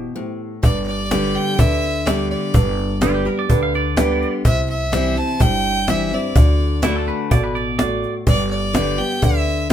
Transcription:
Already playing: B2 G4
0.15 A2 E4 G4 C5
0.63 G1 G2 D4 G4 B4 D5, cajon bass
0.87 D5, cajon slap
1.11 D3 G3 B3 D4 G4 B4, cajon slap
1.35 G5, cajon slap
1.58 D2 D3 D4 G4 B4 E5, cajon bass
1.83 cajon slap
2.06 D3 G3 B3 D4 G4 A4 D5, cajon slap
2.30 D5, cajon slap
2.54 G1 G2 D4 G4 B4, cajon bass
2.78 cajon slap
3.01 D3 G3 B3 D4 F4 G4 B4, cajon slap
3.14 G4
3.25 B3 G4 A#4, cajon slap
3.39 D5
3.49 D2 D3 D4 G4 B4, cajon bass
3.63 F5
3.74 D5, cajon slap
3.96 D3 G3 B3 D4 G4 B4, cajon slap
4.21 cajon slap
4.45 C2 C3 E4 G4 C5 E5, cajon bass
4.69 E5, cajon slap
4.92 E3 G3 C4 E4 G4 C5, cajon slap
5.16 C4 E4 A5, cajon slap
5.40 G1 G2 E4 G4 C5 G5, cajon bass
5.65 cajon slap
5.87 E3 G3 C4 E4 G4 C5 E5, cajon slap
6.11 C4 E4 D5, cajon slap
6.35 D2 D3 F#4 A4 D5, cajon bass
6.59 cajon slap
6.82 D3 A3 D4 E4 F#4 A4 D5, cajon slap
6.96 A4
7.07 B4, cajon slap
7.31 A1 B2 F#4 A4 D5, cajon bass
7.44 B4
7.55 D5, cajon slap
7.79 A2 F#4 A4 D5, cajon slap
8.03 cajon slap
8.26 G1 G2 G4 B4 D5, cajon bass
8.50 D5, cajon slap
8.73 D3 G3 B3 G4 B4 D5, cajon slap
8.98 B3 G4 G5, cajon slap
9.22 D2 D3 G4 B4 D5 E5, cajon bass
9.47 cajon slap
9.69 D3

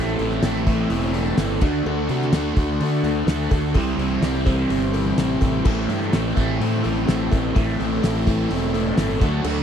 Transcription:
Already playing: A1 A2 E3 A3 C4 G4 A4 E5
0.00 E4
0.18 A1 A3 C4 E4, open hi-hat
0.31 snare
0.42 A1 A2 E3 A3 C4 E4, snare, open hi-hat, cowbell
0.67 A2 E3 A3 C4 E4, kick, open hi-hat, cowbell
0.90 E1 E3 A3 C4 E4, open hi-hat
1.14 A2 E3 A3 C4 E4, open hi-hat, cowbell
1.38 G1 A2 E3 A3 C4 E4, snare, open hi-hat, cowbell
1.61 D2 D3 A3 D4 F#4 A4 F#5, kick, cowbell, crash
1.86 D2 D3 A3 D4 F#4, cowbell
2.09 C3 A3 D4 F#4, open hi-hat
2.22 snare
2.32 D2 D3 A3 D4, snare, open hi-hat, cowbell
2.36 F#4
2.57 D2 A3 D4 F#4, kick, open hi-hat, cowbell
2.80 D3 A3 D4 F#4, open hi-hat
3.03 D2 D3 A3 D4 F#4, open hi-hat, cowbell
3.27 D2 D3 A3 D4 F#4, snare, open hi-hat, cowbell
3.50 D2 A3 D4 F#4, kick, open hi-hat, cowbell
3.74 C2 C3 E3 G3 C4 E4 G4 C5 G5, kick, open hi-hat, cowbell
3.98 C2 C4 E4, open hi-hat
4.02 G3
4.22 C2 C3 E3 G3 C4 E4, snare, open hi-hat, cowbell
4.45 C3 G3 C4 E4, kick, open hi-hat, cowbell
4.69 G1 E3 G3 C4 E4, open hi-hat
4.94 C3 E3 G3 C4 E4, open hi-hat, cowbell
5.17 A1 C3 E3 G3 C4 E4, snare, open hi-hat, cowbell
5.41 A1 G3 C4 E4, kick, open hi-hat, cowbell
5.65 A1 A2 E3 A3 C4 E4 A4 C5 G5, kick, crash, cowbell
5.88 G2 A3 C4 E4, open hi-hat
6.02 snare
6.12 A1 A2 E3 A3 C4 E4, snare, open hi-hat, cowbell
6.37 A1 A2 E3 A3 C4 E4, kick, open hi-hat, cowbell
6.59 A2 E3 A3 C4 E4, open hi-hat
6.83 A1 A2 E3 A3 C4 E4, open hi-hat, cowbell
7.06 A1 A2 E3 A3 C4 E4, snare, open hi-hat, cowbell
7.30 A1 A3 C4 E4, kick, open hi-hat, cowbell
7.53 A1 A2 E3 A3 C4 E4, kick, open hi-hat, cowbell
7.79 A1 A3 C4 E4, open hi-hat
8.02 A1 A2 E3 A3 C4 E4, snare, open hi-hat, cowbell
8.26 A2 E3 A3 C4 E4, kick, open hi-hat, cowbell
8.49 E1 E3 A3 C4 E4, open hi-hat
8.73 A2 E3 A3 C4 E4, open hi-hat, cowbell
8.97 G1 A2 E3 A3 C4 E4, snare, open hi-hat, cowbell
9.20 D2 D3 F#3 A3 D4 F#4 A4 F#5, kick, open hi-hat, cowbell
9.24 D3
9.44 D2 D3 F#3 A3 D4 F#4, cowbell, crash

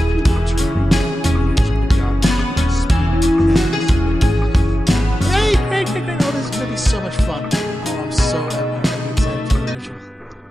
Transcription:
Already playing: D#1 A3 E4 G#4 C#5
0.25 E1 E3, kick, closed hi-hat
0.58 C#4, closed hi-hat
0.75 F#1
0.91 G#4, snare, closed hi-hat
1.24 E1 C#4, closed hi-hat
1.57 G#1 G#4, kick, closed hi-hat
1.91 F#1 C#4, kick, closed hi-hat
2.23 B3, snare, closed hi-hat
2.56 D#1 C#4, closed hi-hat
2.90 E1 E3, kick, closed hi-hat
3.22 C#4, closed hi-hat
3.39 F#1
3.56 F#4, snare, closed hi-hat
3.73 G#4
3.88 E1 C#4, kick, closed hi-hat
4.21 G#1 G#4, kick, closed hi-hat
4.55 F#1 C#4, kick, closed hi-hat
4.87 G#1 B3, snare, closed hi-hat
5.21 F#1 C#4, open hi-hat
5.54 B2 G#4, kick, closed hi-hat
5.86 A3, closed hi-hat
6.20 D#4, snare, closed hi-hat
6.53 A3, closed hi-hat
6.86 D#4, kick, closed hi-hat
7.19 A3, kick, closed hi-hat
7.51 G#4, snare, closed hi-hat
7.86 D#4, closed hi-hat
8.18 B2 G#4, kick, closed hi-hat
8.50 A3, closed hi-hat
8.84 D#4, snare, closed hi-hat
9.17 A3, kick, closed hi-hat
9.50 C#4, kick, closed hi-hat
9.67 D#4

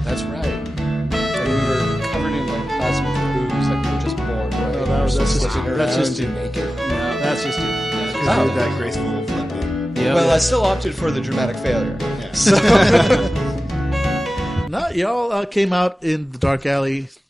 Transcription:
0.08 E2 E3 A3 B3 D4 E4 A4, ride
0.42 D#2 E3 A3 B3 D4 E4 A4, hi-hat pedal, ride
0.66 ride
0.77 D2 E3 A3 D4 E4 A4, ride
1.10 E2 E3 A3 D4 E4 A4 E5, hi-hat pedal, ride
1.33 F#4 D5, muted upright bass stroke, ride
1.45 A1 C#3 E3 A3 C#4 G#4 E5, ride
1.80 C#3 E3 A3 C#4 G#4, snare, hi-hat pedal, ride
2.01 E4 C#5, ride
2.13 E1 C#3 E3 A3 C#4 E4 G#4 B4, ride
2.47 C#3 E3 A3 C#4 G#4, snare, hi-hat pedal, ride
2.69 C#4 A4, ride
2.81 F#1 C#3 E3 A3 C#4 E4 F#4 C#5, ride
3.03 D4 B4
3.15 C#3 E3 A3 C#4 F#4 A4, snare, hi-hat pedal, ride
3.49 C#2 C#3 E3 A3 C#4 F#4 G#4, ride
3.83 C#3 E3 A3 C#4 F#4, snare, hi-hat pedal, ride
4.06 E4, ride
4.17 B1 B2 F#3 A3 D4 F#4, ride
4.39 A4
4.51 B2 F#3 A3 D4 F#4 B4, snare, hi-hat pedal, ride
4.73 ride
4.85 F#1 B2 F#3 A3 D4 F#4, ride
5.19 B2 F#3 A3 D4 F#4 A4, snare, hi-hat pedal, ride
5.42 F#4, ride
5.53 E2 E3 B3 D4 E4 G#4, ride
5.87 E3 B3 D4 G#4, snare, hi-hat pedal, ride
6.21 B1 E3 B3 D4 G#4, ride
6.55 E3 B3 D4 G#4, snare, hi-hat pedal, ride
6.78 E4 C#5, ride
6.89 E2 E3 A3 D4 E4 F#4 A4 D5, ride
7.12 A4 E5
7.23 E3 A3 D4 E4 F#4 A4, snare, hi-hat pedal, ride
7.45 A4 F#5, ride
7.57 B1 E3 A3 D4 E4 A4, ride
7.91 E3 A3 D4 E4 A4, snare, hi-hat pedal, ride
8.13 E4 C#5, ride
8.25 F#2 C#3 E3 A3 C#4 E4 F#4, ride
8.59 C#3 E3 A3 C#4 F#4, snare, hi-hat pedal, ride
8.81 A3 C#4 E4 F#4 A4
8.93 G#2 C#3 E3 A3 C#4 F#4, ride
9.16 A4
9.28 F#2 C#3 E3 A3 C#4 F#4, snare, hi-hat pedal, ride
9.49 B3 D4 E4 G#4, ride
9.62 E2 E3 B3 D4 G#4, ride
9.96 E3 B3 D4 G#4, snare, hi-hat pedal, ride
10.17 B3 D4 E4 G#4
10.30 B1 E3 B3 D4 G#4, ride
10.64 E3 B3 D4 G#4, snare, hi-hat pedal, ride
10.86 ride
10.98 A1 C#3 E3 A3 C#4 G#4, ride
11.31 C#3 E3 A3 C#4 G#4, snare, hi-hat pedal, ride
11.53 A3 C#4 E4 G#4, ride
11.65 E1 C#3 E3 A3 C#4 G#4, ride
11.99 C#3 E3 A3 C#4 G#4, snare, hi-hat pedal, ride
12.22 ride
12.33 A1 C#3 E3 A3 C#4 G#4, ride
12.57 C#5
12.67 G#1 C#3 E3 A3 C#4 G#4, hi-hat pedal, ride
12.90 B4, ride
13.01 A1 C#3 E3 A3 C#4 G#4, ride
13.23 kick
13.35 B1 C#3 E3 A3 C#4 E4 G#4 A4, hi-hat pedal, ride
13.58 ride
13.69 C#2 C#3 E3 A3 C#4 F#4, ride
13.92 C#5
14.03 E2 C#3 E3 A3 C#4 F#4, hi-hat pedal, ride
14.26 B4, ride
14.37 F#2 C#3 E3 A3 C#4 F#4, ride

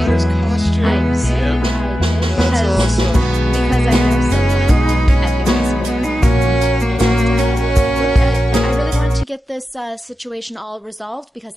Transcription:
Already playing: B3
0.06 E2 E3 F#3 G#3 B3 E4 G#4 B4
0.25 B3 E4 G#4
0.48 G#3
0.66 E2
0.83 E3 G#3 B3 E4 G#4 B4
1.21 B1 G#3 B3 E4 G#4
1.40 B3 E4 G#4
1.61 G#3 B3 E4 B4, snare
1.79 B3 E4 G#4
1.98 E2 G#3 B3 E4 G#4, snare
2.21 snare
2.36 E2 E3 G#3 B3 E4 G#4 B4, snare
2.75 A#1 G#3 B3 E4 G#4, snare
2.94 B3 E4 G#4, snare
3.14 B1 B2 D#3 F#3 G#3 B3 D#4 F#4 G#4 B4 D#5 F#5 B5, kick, crash, shaker
3.34 shaker
3.52 F#3 B3 D#4 G#4, closed hi-hat, shaker
3.72 B1, shaker
3.91 B2 D#3 F#3 G#3 B3 D#4 F#4 G#4 B4, snare, closed hi-hat, shaker
4.11 shaker
4.29 F#1 F#3 B3 C#4 D#4 G#4, closed hi-hat, shaker
4.49 F#3 B3 D#4 G#4, shaker
4.68 B1 G#3 B3 D#4 F#4 G#4, kick, closed hi-hat, shaker
4.87 F#3 B3 D#4 G#4, closed hi-hat, shaker
5.08 C#4, kick, closed hi-hat
5.25 F#3 B3 D#4 G#4, closed hi-hat, shaker
5.45 B2 D#3 F#3 G#3 B3 D#4 F#4 G#4 C#5, snare, closed hi-hat, shaker
5.65 shaker
5.82 F#3 B3 D#4 G#4, closed hi-hat, shaker
6.02 F#3 B3 D#4 G#4, shaker
6.22 A#1 A#2 A#3 C#4 F#4 A#4 C#5 C#6, kick, closed hi-hat, shaker
6.41 shaker
6.60 A#3 C#4 F#4 A#4, closed hi-hat, shaker
6.80 A#3, shaker
6.99 A#1 A#3 C#4 F#4 A#4, snare, closed hi-hat, shaker
7.18 shaker
7.36 A#3 C#4 F#4 A#4, closed hi-hat, shaker
7.56 C#4 F#4 A#4, shaker
7.76 A#3 C#4 F#4, kick, closed hi-hat, shaker
7.94 C#4 F#4 A#4, shaker
8.16 A#1, kick, closed hi-hat
8.33 C#4 F#4 A#4, closed hi-hat, shaker
8.52 A#3 C#4 F#4 G#4 A#4, snare, closed hi-hat, shaker
8.73 shaker
8.91 A#1 A#3 C#4 F#4 A#4, closed hi-hat, shaker
9.10 C#4 F#4 A#4, shaker

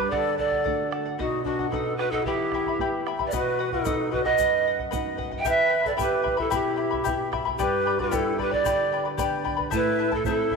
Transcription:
Already playing: G3 B3 D4 G4 B4
0.00 B4 D5 B5
0.10 D3 A4 D5 F#5, bombo low
0.38 A4 D5 F#5, bombo low
0.51 D5 F#5, bombo low
0.64 A3 D4 F#4 A4 D5 F#5, bombo low
0.91 A4 D5 F#5, bombo rim
1.05 D5 F#5
1.19 B2 D#4 F#4 B4 D#5 F#5, bombo low
1.44 D4 F#4 B4 D#5 F#5, bombo low
1.59 D#5 F#5, bombo low
1.69 B3 D#4 F#4 A4 B4 D#5, bombo low
1.74 F#5
1.97 F#4 B4 D#5 F#5, bombo rim
2.10 D#4 A4 D#5 F#5, bombo low
2.23 E3 E4 G4, bombo low
2.27 E4 E5 G5 B5
2.52 E4 E5 G5 B5, bombo rim, bombo low
2.66 E4 E5 B5, bombo low
2.79 B3 E4 G4 E5 G5 B5, bombo low
3.06 E4 E5 G5 B5, bombo rim
3.19 E4 E5 B5, bombo low
3.26 B4 D5
3.32 B2 F#4 B4 D#5 F#5, bombo low, shaker
3.59 B4 D#5 F#5
3.72 D#4 A4 D#5 F#5, bombo low
3.85 B3 D#4 F#4 B4 D#5 F#5, bombo low, shaker
4.11 F#4 B4 D#5 F#5, bombo low
4.24 B4 D#5 F#5, bombo low
4.38 F#2 B4 D#5 F#5, bombo low, shaker
4.66 B4 D#5 F#5
4.79 D#5 F#5, bombo low
4.91 B3 D#4 F#4 B4 D#5 F#5, bombo low, shaker
5.17 B4 D#5 F#5, bombo low
5.31 D#5 F#5, bombo low
5.38 E5 G5
5.44 E3 E4 G4 B4 E5 G5 B5, bombo low, shaker
5.69 E4 E5 G5 B5
5.84 E4 A4 D5 E5 B5, bombo low
5.97 B3 E4 G4 E5 G5 B5, bombo low, shaker
6.01 B4
6.22 E4 E5 G5 B5, bombo low
6.37 E4 A4 E5 B5, bombo low
6.50 B2 E4 G4 E5 G5 B5, bombo low, shaker
6.76 E4 E5 G5 B5
6.91 E4 E5 B5, bombo low
7.04 B3 E4 G4 E5 G5 B5, bombo low, shaker
7.32 E4 E5 G5 B5, bombo rim, bombo low
7.45 E4 E5 B5, bombo low
7.57 G2 G4 B4 D5 G5 B5, bombo low, shaker
7.86 B4 D5 G5 B5
7.99 E4 A4 B4 D5 B5, bombo low
8.11 B3 D4 G4 B4 D5 G5 B5, bombo low, shaker
8.38 G4 B4 D5 G5 B5, bombo low
8.51 G4 B4 D5 B5, bombo low
8.65 D3 G4 B4 D5 G5 B5, bombo low, shaker
8.92 B4 D5 G5 B5
9.05 B4 D5 B5
9.17 B3 D4 G4 B4 D5 G5 B5, bombo low, shaker
9.44 B4 D5 G5 B5, bombo low
9.57 B4 D5 B5, bombo low
9.70 A2 E4 A4 B4 C5 E5 A5, bombo low, shaker
9.98 E4 A4 E5 A5
10.11 E4 A4 A5, bombo low
10.25 A3 C4 E4 A4 C5 E5 A5, bombo low, shaker
10.51 E5, bombo low

